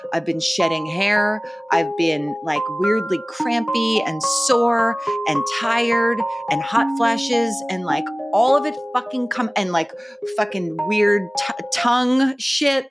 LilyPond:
\new Staff \with { instrumentName = "Celesta" } { \time 3/4 \key aes \major \tempo 4 = 107 << { r4 c'''4 bes''4 | aes''4. c'''8 f'''4 | bes''8 c'''4 des'''8 ees'''8 des'''8 | c'''8 des'''4 c'''8 bes''8 aes''8 |
bes''4 aes''4 g''4 | aes''2~ aes''8 r8 | r4 bes''4 aes''8. f''16 | } \\ { c''8 c''8 aes''8 c''8 des''8 c''8 | aes'8 c''8 aes''8 c''8 des''8 c''8 | ees'8 des''8 g''8 des''8 ees''8 des''8 | aes'8 c''8 ees''8 c''8 des''8 c''8 |
des'8 des''8 f''8 des''8 ees'8 <des'' ees''>8 | aes'8 c''8 ees''8 c''8 des''8 c''8 | aes'8 c''8 ees''8 c''8 des''8 c''8 | } >> }